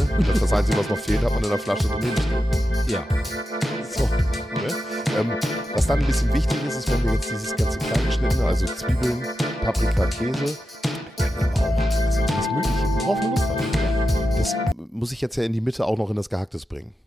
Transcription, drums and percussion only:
0.22 snare soft
0.35 closed hi-hat medium
0.35 tambourine medium
0.56 tambourine soft
0.71 snare loud
0.71 closed hi-hat medium
0.71 tambourine soft
1.07 snare soft
1.07 closed hi-hat medium
1.07 tambourine medium
1.28 tambourine soft
1.43 closed hi-hat medium
1.43 tambourine soft
1.65 closed hi-hat soft
1.80 kick medium
1.80 closed hi-hat medium
1.80 tambourine medium
2.01 snare soft
2.01 tambourine soft
2.01 triangle medium
2.15 snare loud
2.15 closed hi-hat medium
2.15 tambourine soft
2.53 kick medium
2.53 closed hi-hat medium
2.53 tambourine medium
2.74 tambourine medium
2.87 closed hi-hat medium
2.87 tambourine soft
3.10 kick medium
3.10 triangle medium
3.25 closed hi-hat medium
3.25 tambourine loud
3.46 tambourine soft
3.61 snare loud
3.61 closed hi-hat medium
3.61 tambourine soft
3.97 closed hi-hat medium
3.97 tambourine medium
3.97 triangle medium
4.19 kick loud
4.19 tambourine medium
4.33 closed hi-hat medium
4.33 tambourine soft
4.56 snare soft
4.69 closed hi-hat medium
4.69 tambourine medium
4.91 tambourine soft
5.05 snare loud
5.05 closed hi-hat medium
5.05 tambourine soft
5.41 snare loud
5.41 closed hi-hat medium
5.41 tambourine medium
5.64 tambourine soft
5.78 kick loud
5.78 closed hi-hat medium
5.78 tambourine soft
6.01 snare soft
6.13 closed hi-hat medium
6.13 tambourine medium
6.35 tambourine soft
6.50 snare loud
6.50 closed hi-hat medium
6.50 tambourine soft
6.86 snare soft
6.86 closed hi-hat medium
6.86 tambourine medium
7.08 tambourine soft
7.22 closed hi-hat medium
7.22 tambourine soft
7.44 closed hi-hat soft
7.58 kick medium
7.58 closed hi-hat medium
7.58 tambourine loud
7.80 snare soft
7.80 tambourine soft
7.80 triangle medium
7.94 snare loud
7.94 closed hi-hat medium
7.94 tambourine soft
8.30 kick medium
8.30 closed hi-hat medium
8.30 tambourine medium
8.52 tambourine soft
8.67 closed hi-hat medium
8.67 tambourine soft
8.89 kick medium
8.89 triangle medium
9.03 closed hi-hat medium
9.03 tambourine medium
9.24 tambourine medium
9.39 snare loud
9.39 closed hi-hat medium
9.39 tambourine soft
9.74 closed hi-hat medium
9.74 tambourine medium
9.74 triangle medium
9.97 kick medium
9.97 tambourine medium
10.11 closed hi-hat medium
10.11 tambourine soft
10.34 snare soft
10.46 closed hi-hat medium
10.46 tambourine medium
10.69 tambourine soft
10.83 snare loud
10.83 closed hi-hat medium
10.83 tambourine soft
11.18 kick medium
11.18 closed hi-hat medium
11.18 tambourine medium
11.40 kick medium
11.40 tambourine soft
11.55 kick loud
11.55 closed hi-hat medium
11.55 tambourine soft
11.78 snare soft
11.90 closed hi-hat medium
11.90 tambourine medium
12.12 tambourine soft
12.27 snare loud
12.27 closed hi-hat medium
12.27 tambourine soft
12.63 snare soft
12.63 closed hi-hat medium
12.63 tambourine medium
12.85 tambourine soft
13.00 closed hi-hat medium
13.00 tambourine soft
13.22 closed hi-hat soft
13.36 kick medium
13.36 closed hi-hat medium
13.36 tambourine medium
13.58 snare soft
13.58 tambourine soft
13.58 triangle medium
13.73 snare loud
13.73 closed hi-hat medium
13.73 tambourine soft
14.08 kick medium
14.08 closed hi-hat medium
14.08 tambourine medium
14.31 tambourine soft
14.44 closed hi-hat medium
14.44 tambourine soft
14.67 kick medium
14.67 triangle medium

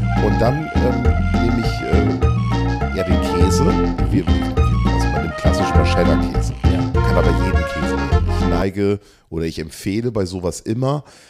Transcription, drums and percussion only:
0.01 high conga medium
0.16 bombo rim medium
0.16 cowbell medium
0.16 high conga medium
0.16 short guiro medium
0.31 bombo rim medium
0.31 high conga medium
0.31 short guiro medium
0.46 bombo rim medium
0.46 cowbell medium
0.46 high conga soft
0.46 low conga medium
0.46 long guiro medium
0.75 bombo low medium
0.75 bombo rim medium
0.75 cowbell medium
0.75 high conga medium
0.75 low timbale medium
0.75 short guiro medium
0.90 bombo rim medium
0.90 short guiro medium
1.04 bombo low medium
1.04 bombo rim medium
1.04 cowbell loud
1.04 high conga soft
1.04 long guiro medium
1.19 high conga medium
1.34 bombo rim medium
1.34 cowbell medium
1.34 high conga loud
1.34 short guiro medium
1.49 bombo rim medium
1.49 short guiro medium
1.63 bombo rim medium
1.63 cowbell medium
1.63 high conga soft
1.63 low conga medium
1.63 long guiro medium
1.93 bombo low medium
1.93 bombo rim medium
1.93 cowbell medium
1.93 high conga medium
1.93 short guiro medium
2.07 bombo rim medium
2.07 short guiro medium
2.22 bombo low medium
2.22 bombo rim medium
2.22 cowbell loud
2.22 high conga soft
2.22 long guiro medium
2.36 high conga medium
2.51 bombo rim medium
2.51 cowbell medium
2.51 high conga medium
2.51 short guiro medium
2.66 bombo rim medium
2.66 short guiro medium
2.81 bombo rim medium
2.81 cowbell medium
2.81 high conga soft
2.81 low conga medium
2.81 long guiro medium
3.10 bombo low medium
3.10 bombo rim medium
3.10 cowbell medium
3.10 high conga medium
3.10 low timbale medium
3.10 short guiro medium
3.25 bombo rim medium
3.25 short guiro medium
3.40 bombo low medium
3.40 bombo rim medium
3.40 cowbell loud
3.40 high conga soft
3.40 long guiro medium
3.55 high conga medium
3.69 bombo rim medium
3.69 cowbell medium
3.69 high conga loud
3.69 short guiro medium
3.84 bombo rim medium
3.84 short guiro medium
3.98 bombo rim medium
3.98 cowbell medium
3.98 high conga soft
3.98 low conga medium
3.98 long guiro medium
4.27 bombo low medium
4.27 bombo rim medium
4.27 cowbell medium
4.27 high conga medium
4.27 low timbale medium
4.27 short guiro medium
4.42 bombo rim medium
4.42 short guiro medium
4.57 bombo low medium
4.57 bombo rim medium
4.57 cowbell loud
4.57 high conga soft
4.57 long guiro medium
4.72 high conga medium
4.85 bombo rim medium
4.85 cowbell medium
4.85 high conga medium
4.85 short guiro medium
5.01 bombo rim medium
5.01 short guiro medium
5.16 bombo rim medium
5.16 cowbell medium
5.16 high conga soft
5.16 low conga medium
5.16 long guiro medium
5.45 bombo low medium
5.45 bombo rim medium
5.45 cowbell medium
5.45 high conga medium
5.45 short guiro medium
5.60 bombo rim medium
5.60 short guiro medium
5.74 bombo low medium
5.74 bombo rim medium
5.74 cowbell loud
5.74 high conga soft
5.74 long guiro medium
6.04 bombo rim medium
6.04 cowbell medium
6.04 high conga loud
6.04 short guiro medium
6.20 bombo rim medium
6.20 short guiro medium
6.34 bombo rim medium
6.34 cowbell medium
6.34 long guiro medium
6.49 low conga medium
6.64 bombo low medium
6.64 bombo rim medium
6.64 cowbell medium
6.64 low conga medium
6.64 short guiro medium
6.79 bombo rim medium
6.79 low conga medium
6.79 short guiro medium
6.94 bombo low medium
6.94 cowbell loud
6.94 long guiro medium
7.08 high conga medium
7.23 bombo rim medium
7.23 cowbell medium
7.23 high conga medium
7.23 short guiro medium
7.39 short guiro medium
7.53 bombo low medium
7.53 cowbell medium
7.53 long guiro medium
7.82 bombo rim medium
7.82 cowbell medium
7.82 high conga medium
7.82 short guiro medium
7.97 bombo rim medium
7.97 short guiro medium
8.12 bombo low medium
8.12 cowbell loud
8.12 long guiro medium
8.40 bombo rim medium
8.40 cowbell medium
8.40 high conga medium
8.40 short guiro medium
8.55 short guiro medium

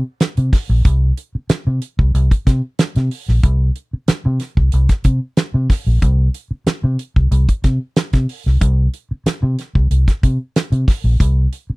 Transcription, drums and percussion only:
0.20 snare loud
0.20 closed hi-hat medium
0.37 closed hi-hat medium
0.53 kick loud
0.53 snare soft
0.53 open hi-hat medium
0.85 kick loud
0.85 closed hi-hat medium
1.17 closed hi-hat medium
1.50 snare loud
1.50 closed hi-hat loud
1.82 closed hi-hat medium
1.99 kick medium
2.15 closed hi-hat medium
2.31 kick medium
2.31 closed hi-hat medium
2.47 kick loud
2.47 snare soft
2.47 closed hi-hat medium
2.79 snare loud
2.79 closed hi-hat medium
2.96 snare soft
2.96 closed hi-hat soft
3.11 open hi-hat medium
3.28 snare soft
3.43 kick loud
3.43 closed hi-hat medium
3.76 closed hi-hat medium
4.08 snare loud
4.08 closed hi-hat medium
4.40 snare soft
4.40 closed hi-hat medium
4.57 kick medium
4.72 closed hi-hat medium
4.89 kick medium
4.89 snare soft
4.89 closed hi-hat medium
5.04 kick medium
5.04 closed hi-hat medium
5.37 snare loud
5.37 closed hi-hat medium
5.70 kick loud
5.70 snare soft
5.70 open hi-hat medium
6.02 kick loud
6.02 closed hi-hat medium
6.34 closed hi-hat medium
6.67 snare loud
6.67 closed hi-hat medium
6.99 closed hi-hat medium
7.16 kick medium
7.32 closed hi-hat medium
7.49 kick medium
7.49 closed hi-hat medium
7.64 kick loud
7.64 snare soft
7.64 closed hi-hat medium
7.96 snare loud
7.96 closed hi-hat medium
8.13 kick medium
8.13 snare soft
8.13 closed hi-hat medium
8.29 open hi-hat medium
8.47 snare soft
8.61 kick loud
8.61 closed hi-hat medium
8.94 closed hi-hat medium
9.26 snare loud
9.26 closed hi-hat loud
9.59 snare soft
9.59 closed hi-hat medium
9.75 kick medium
9.91 closed hi-hat medium
10.08 kick medium
10.08 snare soft
10.08 closed hi-hat medium
10.23 kick loud
10.23 closed hi-hat medium
10.56 snare loud
10.56 closed hi-hat medium
10.72 closed hi-hat medium
10.88 kick loud
10.88 snare soft
10.88 open hi-hat medium
11.20 kick loud
11.20 closed hi-hat medium
11.53 closed hi-hat medium

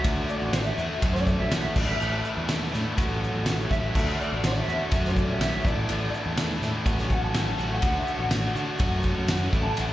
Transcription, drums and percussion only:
0.04 kick loud
0.04 ride bell medium
0.04 shaker medium
0.29 shaker medium
0.53 snare loud
0.53 ride bell medium
0.53 shaker loud
0.78 shaker medium
1.02 kick loud
1.02 ride bell medium
1.02 shaker medium
1.15 snare soft
1.27 kick medium
1.27 shaker medium
1.51 snare loud
1.51 ride bell medium
1.51 shaker loud
1.76 kick loud
1.76 crash loud
1.76 shaker medium
2.00 shaker loud
2.25 shaker medium
2.49 snare loud
2.49 ride bell medium
2.49 shaker loud
2.74 snare soft
2.74 shaker medium
2.98 kick loud
2.98 ride bell medium
2.98 shaker loud
3.24 shaker medium
3.46 snare loud
3.46 ride bell medium
3.46 shaker loud
3.71 kick medium
3.71 shaker medium
3.95 kick loud
3.95 crash loud
3.95 shaker loud
4.21 shaker medium
4.44 snare loud
4.44 ride bell medium
4.44 shaker loud
4.69 shaker medium
4.92 kick loud
4.92 ride bell medium
4.92 shaker loud
5.05 snare soft
5.17 kick medium
5.17 shaker medium
5.41 snare loud
5.41 ride bell medium
5.41 shaker loud
5.65 kick loud
5.65 shaker medium
5.89 ride bell medium
5.89 shaker medium
6.14 shaker medium
6.37 snare loud
6.37 ride bell medium
6.37 shaker loud
6.62 snare soft
6.62 shaker medium
6.86 kick loud
6.86 ride bell medium
6.86 shaker medium
6.98 snare soft
7.10 kick medium
7.10 shaker medium
7.34 snare loud
7.34 ride bell medium
7.34 shaker loud
7.59 shaker medium
7.82 kick loud
7.82 ride bell medium
7.82 shaker medium
8.07 shaker medium
8.31 snare loud
8.31 ride bell medium
8.31 shaker loud
8.56 shaker medium
8.79 kick loud
8.79 ride bell medium
8.79 shaker loud
9.03 kick medium
9.03 shaker medium
9.28 snare loud
9.28 ride bell medium
9.28 shaker loud
9.53 kick loud
9.53 shaker medium
9.77 ride bell medium
9.77 shaker loud

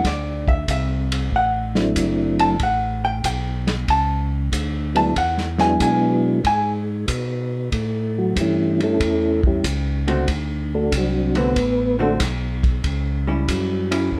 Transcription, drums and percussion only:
0.04 kick soft
0.04 snare soft
0.04 ride medium
0.48 kick soft
0.68 kick soft
0.68 hi-hat pedal medium
0.68 ride medium
1.12 ride medium
1.32 kick soft
1.75 snare soft
1.96 kick soft
1.96 hi-hat pedal medium
1.96 ride medium
2.39 ride soft
2.60 kick soft
2.60 ride medium
3.24 kick soft
3.24 hi-hat pedal medium
3.24 ride medium
3.67 snare soft
3.67 ride soft
3.88 kick soft
3.88 ride medium
4.52 kick soft
4.52 hi-hat pedal medium
4.52 ride medium
4.96 ride soft
5.16 kick soft
5.16 ride medium
5.38 snare soft
5.58 snare soft
5.80 kick soft
5.80 hi-hat pedal medium
5.80 ride medium
6.44 kick soft
6.44 ride medium
7.08 kick soft
7.08 hi-hat pedal medium
7.08 ride medium
7.72 kick soft
7.72 ride medium
8.36 kick soft
8.36 hi-hat pedal medium
8.36 ride medium
8.80 ride soft
9.00 kick soft
9.00 ride medium
9.43 kick medium
9.64 kick soft
9.64 hi-hat pedal medium
9.64 ride medium
10.08 ride soft
10.28 kick soft
10.28 ride medium
10.92 kick soft
10.92 hi-hat pedal soft
10.92 ride medium
11.35 ride soft
11.56 kick soft
11.56 ride medium
12.20 kick soft
12.20 snare soft
12.20 hi-hat pedal medium
12.20 ride medium
12.63 kick soft
12.63 ride soft
12.84 kick soft
12.84 ride medium
13.48 kick soft
13.48 hi-hat pedal medium
13.48 ride medium
13.92 ride medium
14.12 kick soft

